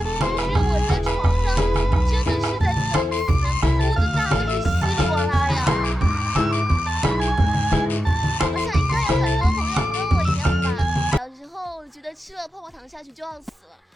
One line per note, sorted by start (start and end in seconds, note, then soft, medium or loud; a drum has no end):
0.00 0.55 E1 medium
0.05 0.21 A4 medium
0.21 0.45 E4 medium
0.21 0.45 G#4 medium
0.21 0.46 B4 medium
0.21 0.38 C5 loud
0.21 bombo rim medium
0.21 high conga medium
0.21 short guiro medium
0.37 0.56 B4 medium
0.37 bombo rim medium
0.37 short guiro medium
0.55 0.83 B1 loud
0.55 0.89 G#4 medium
0.55 bombo low medium
0.55 bombo rim medium
0.55 high conga soft
0.55 low conga medium
0.55 long guiro medium
0.89 1.17 E1 medium
0.89 1.14 E4 medium
0.89 0.98 G#4 medium
0.89 1.14 G#4 medium
0.89 1.14 B4 medium
0.89 bombo low medium
0.89 bombo rim medium
0.89 high conga medium
0.89 short guiro medium
1.06 2.22 B4 loud
1.06 bombo rim medium
1.06 short guiro medium
1.23 1.93 E1 loud
1.23 bombo low medium
1.23 bombo rim medium
1.23 high conga soft
1.23 long guiro medium
1.57 1.82 E4 medium
1.57 1.82 G#4 medium
1.57 1.83 B4 medium
1.57 bombo rim medium
1.57 high conga medium
1.57 short guiro medium
1.74 bombo rim medium
1.74 high conga medium
1.74 short guiro medium
1.92 2.20 B1 loud
1.92 bombo low medium
1.92 bombo rim medium
1.92 high conga soft
1.92 low conga medium
1.92 long guiro medium
2.26 2.54 G#1 medium
2.26 2.50 E4 medium
2.26 2.50 G#4 medium
2.26 2.58 B4 medium
2.26 2.50 B4 medium
2.26 bombo low medium
2.26 bombo rim medium
2.26 high conga medium
2.26 short guiro medium
2.43 bombo rim medium
2.43 short guiro medium
2.60 2.88 A1 loud
2.60 2.96 A5 medium
2.60 bombo low medium
2.60 high conga soft
2.60 long guiro medium
2.77 high conga medium
2.94 3.22 E2 medium
2.94 3.18 E4 medium
2.94 3.19 A4 medium
2.94 3.19 C5 medium
2.94 3.02 C6 medium
2.94 bombo rim medium
2.94 high conga medium
2.94 short guiro medium
3.11 3.29 C6 medium
3.11 short guiro medium
3.28 3.56 C2 medium
3.28 3.44 D6 medium
3.28 bombo low medium
3.28 high conga soft
3.28 low conga medium
3.28 long guiro medium
3.45 3.61 C6 medium
3.62 3.90 C2 loud
3.62 3.86 E4 medium
3.62 3.87 A4 medium
3.62 3.87 C5 medium
3.62 3.80 B5 medium
3.62 bombo rim medium
3.62 high conga medium
3.62 short guiro medium
3.79 3.97 A5 medium
3.79 short guiro medium
3.96 4.25 D2 loud
3.96 4.49 F5 medium
3.96 bombo low medium
3.96 high conga soft
3.96 long guiro medium
4.14 high conga medium
4.30 4.59 A1 medium
4.30 4.55 F4 medium
4.30 4.55 A4 medium
4.30 4.55 D5 medium
4.30 bombo rim medium
4.30 high conga medium
4.30 short guiro medium
4.48 4.64 E5 medium
4.48 short guiro medium
4.65 4.93 F2 loud
4.65 4.81 F5 medium
4.65 bombo low medium
4.65 high conga soft
4.65 low conga medium
4.65 long guiro medium
4.81 4.99 A5 medium
4.81 bombo rim medium
4.81 high conga medium
4.98 5.27 F2 loud
4.98 5.23 F4 medium
4.98 5.23 A4 medium
4.98 5.23 D5 medium
4.98 5.22 F5 medium
4.98 bombo rim medium
4.98 high conga medium
4.98 low conga medium
4.98 short guiro medium
5.17 short guiro medium
5.33 5.61 E2 loud
5.33 5.51 G#5 loud
5.33 bombo low medium
5.33 high conga soft
5.33 long guiro medium
5.49 5.57 B5 medium
5.49 high conga medium
5.66 5.95 B1 medium
5.66 5.91 E4 medium
5.66 5.91 G#4 medium
5.66 5.91 B4 medium
5.66 5.85 C6 medium
5.66 bombo rim medium
5.66 high conga loud
5.66 short guiro medium
5.84 5.92 D6 medium
5.84 short guiro medium
6.01 6.29 G#2 medium
6.01 6.17 D6 medium
6.01 bombo low medium
6.01 high conga soft
6.01 low conga medium
6.01 long guiro medium
6.18 6.36 D6 medium
6.35 6.63 G#2 loud
6.35 6.60 E4 medium
6.35 6.60 G#4 medium
6.35 6.60 B4 medium
6.35 6.51 E6 medium
6.35 bombo rim medium
6.35 high conga medium
6.35 short guiro medium
6.52 6.88 D6 loud
6.52 short guiro medium
6.69 6.97 E2 loud
6.69 bombo low medium
6.69 high conga soft
6.69 long guiro medium
6.86 7.03 A5 medium
7.03 7.31 B1 medium
7.03 7.28 E4 medium
7.03 7.28 G#4 medium
7.03 7.28 B4 medium
7.03 7.20 B5 loud
7.03 bombo rim medium
7.03 high conga medium
7.03 short guiro medium
7.20 7.85 G#5 loud
7.20 short guiro medium
7.38 7.66 G#2 medium
7.38 bombo low loud
7.38 high conga soft
7.38 low conga medium
7.38 long guiro medium
7.54 high conga medium
7.71 7.99 G#2 loud
7.71 7.96 E4 medium
7.71 7.96 G#4 medium
7.71 7.96 B4 medium
7.71 bombo rim medium
7.71 high conga medium
7.71 low conga medium
7.71 short guiro medium
7.90 short guiro medium
8.05 8.34 A1 medium
8.05 8.37 A5 medium
8.05 bombo low medium
8.05 high conga soft
8.05 long guiro medium
8.23 high conga medium
8.40 8.68 E2 medium
8.40 8.64 E4 medium
8.40 8.64 A4 medium
8.40 8.64 C5 medium
8.40 8.47 C6 medium
8.40 bombo rim medium
8.40 high conga medium
8.40 short guiro medium
8.56 8.64 C6 loud
8.56 short guiro medium
8.73 9.02 C2 medium
8.73 8.91 D6 loud
8.73 bombo low medium
8.73 high conga soft
8.73 low conga medium
8.73 long guiro medium
8.89 9.08 C6 loud
8.89 high conga medium
9.06 9.37 C2 loud
9.06 9.32 E4 medium
9.06 9.33 A4 medium
9.06 9.33 C5 medium
9.06 9.25 B5 loud
9.06 bombo rim medium
9.06 high conga medium
9.06 short guiro medium
9.23 9.40 A5 loud
9.23 short guiro medium
9.41 9.70 D2 loud
9.41 9.60 C6 loud
9.41 bombo low medium
9.41 high conga soft
9.41 long guiro medium
9.58 9.73 D6 medium
9.75 10.05 A1 medium
9.75 10.01 F4 medium
9.75 10.01 A4 medium
9.75 10.01 D5 medium
9.75 9.90 D6 loud
9.75 bombo rim medium
9.75 high conga loud
9.75 short guiro medium
9.91 10.24 D6 loud
9.91 short guiro medium
10.11 10.38 F2 medium
10.11 bombo low loud
10.11 high conga soft
10.11 low conga medium
10.11 long guiro medium
10.25 10.34 E6 loud
10.25 high conga medium
10.44 10.73 F2 loud
10.44 10.69 F4 medium
10.44 10.69 A4 medium
10.44 10.69 D5 medium
10.44 10.68 F6 loud
10.44 bombo low medium
10.44 bombo rim medium
10.44 high conga medium
10.44 short guiro medium
10.62 short guiro medium
10.78 11.06 E2 loud
10.78 11.10 G#5 medium
10.78 bombo low medium
10.78 high conga soft
10.78 long guiro medium
10.96 high conga medium
11.12 11.18 B1 medium
11.12 11.18 E4 medium
11.12 11.18 G#4 medium
11.12 11.18 B4 medium
11.12 11.18 B5 loud
11.12 bombo rim medium
11.12 high conga medium
11.12 short guiro medium